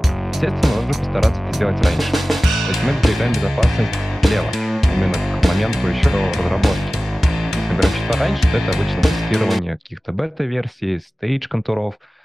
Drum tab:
CC |----------------|x---------------|----------------|----------------|
RD |----------------|--x-x-x-x-x-x-x-|x-x-x-x-x-x-x-x-|x-x-x-x-x-x-x-x-|
HH |x-x-x-x-x-x-----|----------------|----------------|----------------|
SD |----o-------oooo|----o-------o---|----o-------o---|----o-------o--o|
BD |o---o---o---o---|o---o---o---o---|o---o---o---o---|o---o---o---o---|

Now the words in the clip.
Естественно, нужно постараться это сделать раньше. То есть мы сдвигаем безопасность лево, именно к моменту еще разработки. Если мы говорим чуть пораньше, то это обычно тестирование каких-то бета-версий, стейдж-контуров,